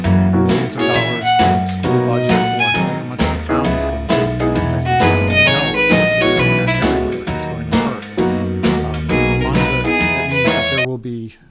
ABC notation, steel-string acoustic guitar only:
X:1
M:4/4
L:1/8
Q:"Swing" 1/4=132
K:B
V:1 name="Steel-string acoustic guitar"
[C,E,A,CF] z [C,E,A,CF] z [C,E,A,CF] z [C,E,A,CF] z | [B,,F,A,DF] z [B,,F,A,DF] z [D,F,^B,DG] z [D,F,B,DG] z | [C,G,B,EG] z [C,G,B,EG] z [E,B,DG] z [E,B,DG] z | [D,F,B,DG] z [D,F,B,DG] z [B,,E,B,CF] z [B,,E,B,CF] z |
[B,,F,A,DF] z [B,,F,A,DF] z [B,,F,A,DF] z [B,,F,A,DF] z | [B,,F,A,DF] z [B,,F,A,DF] z [E,B,DG] z [E,B,DG] z |]